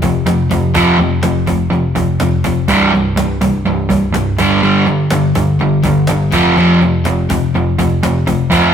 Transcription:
0.02 F1 F2 C3, cajon bass
0.25 F1 F2 C3, cajon slap
0.49 F1 F2 C3, cajon bass
0.74 F1 F2 C3 F3, cajon bass
0.98 F2 C3, cajon slap
1.22 F1 F2 C3, cajon slap
1.46 F1 F2 C3, cajon bass
1.70 F1 F2 C3, cajon slap
1.95 F1 F2 C3, cajon bass
2.19 F1 F2 C3, cajon slap
2.44 F1 F2 C3, cajon bass
2.68 C1 C2 G2 C3, cajon bass
2.93 C2 G2, cajon slap
3.16 C1 C2 G2, cajon slap
3.41 C1 C2 G2, cajon bass
3.64 C1 C2 G2, cajon slap
3.90 C1 C2 G2, cajon bass
4.11 C1 C2, cajon slap
4.16 G2
4.38 G1 G2 D3 G3, cajon bass
4.62 G1 G2 D3 G3, cajon slap
4.85 G2 D3, cajon slap
5.10 G1 G2 D3, cajon slap
5.35 G1 G2 D3, cajon bass
5.59 G1 G2 D3, cajon slap
5.82 G1 G2 D3, cajon bass
6.07 G1 G2 D3, cajon slap
6.31 F1 F2 C3 F3, cajon bass
6.54 F1 F2 C3 F3, cajon slap
6.80 F2 C3, cajon slap
7.04 F1 F2 C3, cajon slap
7.29 F1 F2 C3, cajon bass
7.54 F1 F2 C3, cajon slap
7.78 F1 F2 C3, cajon bass
8.03 F1 F2 C3, cajon slap
8.26 F1 F2 C3, cajon bass
8.51 F1 F2 C3 F3, cajon bass

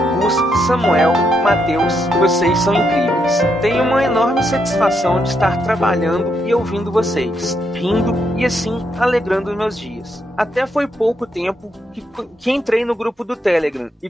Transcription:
Already playing: E2 A#3 C4 G4 G5 A5
0.21 A#3 C4 G4 A#5
0.37 D6
0.52 F2 C6
0.84 A3 C4 F4 F5
0.99 G5
1.15 A3 C4 F4 A5
1.31 G5
1.47 A1 F5
1.79 F3 C4 F4 G5
2.11 F3 C4 F4 A5
2.44 A#1 A#5
2.75 F3 D4 F4 F5
2.91 D5
3.08 F3 D4 F4 A#4
3.24 D5
3.40 A1 C5
3.71 A3 C4 F4 E5
4.04 A3 C4 F4 F5
4.37 A#1 G5
4.53 E5
4.70 G3 D4 G4 D5
4.87 F5
5.04 C2 G3 C4 G4 E5
5.40 F2 F5
5.80 F3 C4 A4
6.18 F3 C4 A4
6.58 F2
6.98 F3 C4 A4
7.42 F3 C4 A4
7.90 F1 C2 F3 A3 C4 F4

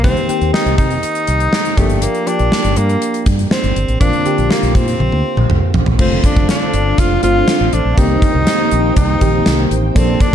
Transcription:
Already playing: D#3 A#3 C4 G4
0.03 C2 D#3 A#3 C4 G4, kick, closed hi-hat
0.17 closed hi-hat
0.28 D#3 A#3 C4 G4, closed hi-hat
0.41 D#2, closed hi-hat
0.53 D#4, snare
0.66 C2, closed hi-hat
0.78 C3 D#4, kick, closed hi-hat
0.91 closed hi-hat
1.03 closed hi-hat
1.15 closed hi-hat
1.27 C2, closed hi-hat
1.40 closed hi-hat
1.53 snare
1.65 closed hi-hat
1.77 G1 F3 A3 A#3 D4 G4, kick, closed hi-hat
1.90 closed hi-hat
2.02 A#3, closed hi-hat
2.15 closed hi-hat
2.27 F3 A#3 D4 G4, closed hi-hat
2.39 A#1, closed hi-hat
2.52 snare
2.65 G1, closed hi-hat
2.76 G2 A#3, closed hi-hat
2.89 closed hi-hat
3.02 closed hi-hat
3.14 closed hi-hat
3.26 G2, kick, closed hi-hat
3.39 closed hi-hat
3.51 C4, snare
3.64 G1, closed hi-hat
3.76 G1, closed hi-hat
3.88 A1, closed hi-hat
4.00 A#1 D3 A#3 C4 D4 F4, kick, closed hi-hat
4.13 closed hi-hat
4.25 D3 A#3 C4 G4, closed hi-hat
4.38 A#1, closed hi-hat
4.51 A#3, snare
4.63 A#1, closed hi-hat
4.75 A#2 C4, kick, closed hi-hat
4.88 closed hi-hat
5.00 A#1, high tom
5.12 D2, high tom
5.37 A#1, mid tom
5.50 C2, mid tom
5.74 A#1, floor tom
5.86 A#1, floor tom
5.99 F1 D3 A3 C4 D4 F4 A4 C5 F5, kick, crash
6.24 D4, kick, closed hi-hat
6.37 F1, kick
6.49 D4, snare, closed hi-hat
6.73 G1, closed hi-hat
6.98 F1 F4, kick, closed hi-hat
7.22 G1 D3 A3 C4 F4, closed hi-hat
7.48 snare, closed hi-hat
7.61 A1
7.73 A1 D4, closed hi-hat
7.85 A#1
7.97 C2 D#3 A#3 C4 D#4 G4 G5, kick, closed hi-hat
8.22 kick, closed hi-hat
8.35 C2
8.47 snare, closed hi-hat
8.71 A#1, closed hi-hat
8.96 C2 D#4, kick, closed hi-hat
9.21 A#1 D#3 A#3 C4 G4, kick, closed hi-hat
9.46 C2, snare, closed hi-hat
9.71 A1, closed hi-hat
9.95 A#1 F3 A#3 C4 D4 F4 A4 D5 A5, kick, closed hi-hat
10.20 D4, kick, closed hi-hat

